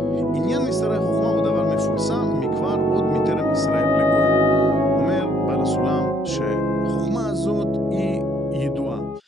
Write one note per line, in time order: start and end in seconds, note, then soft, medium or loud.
0.00 0.65 G#1 soft
0.00 0.66 E3 soft
0.00 0.65 B3 soft
0.00 0.66 E4 soft
0.00 0.24 C#5 medium
0.22 0.66 B4 medium
0.65 1.54 A1 soft
0.65 2.44 E3 soft
0.65 2.39 G#3 medium
0.65 1.09 F#4 medium
0.65 1.98 C#5 medium
1.08 1.52 E4 medium
1.52 2.41 G#1 medium
1.52 2.40 E4 medium
1.96 2.45 B4 medium
2.41 3.37 F#1 medium
2.41 3.39 D#3 soft
2.41 3.37 A3 medium
2.41 3.36 F#4 medium
2.41 2.89 A4 medium
2.90 3.40 A4 medium
3.37 5.18 G#1 medium
3.37 5.19 E3 medium
3.37 5.18 C#4 medium
3.37 3.82 D#4 medium
3.37 4.74 D#5 medium
3.82 4.27 C#4 medium
4.26 4.73 F#4 medium
4.70 5.20 E4 medium
4.70 5.22 C#5 medium
5.20 6.10 G#1 soft
5.20 6.28 F#3 medium
5.20 6.27 C4 medium
5.20 6.08 D#4 medium
5.20 5.74 G#4 medium
5.72 6.10 C5 medium
6.25 9.08 C#2 soft
6.25 7.19 E3 soft
6.25 7.21 G#3 soft
6.25 8.92 E4 soft
6.25 7.02 C5 medium
7.36 9.08 E3 soft
7.36 9.09 G#3 soft
7.36 8.93 C#5 medium
8.96 9.20 G#4 medium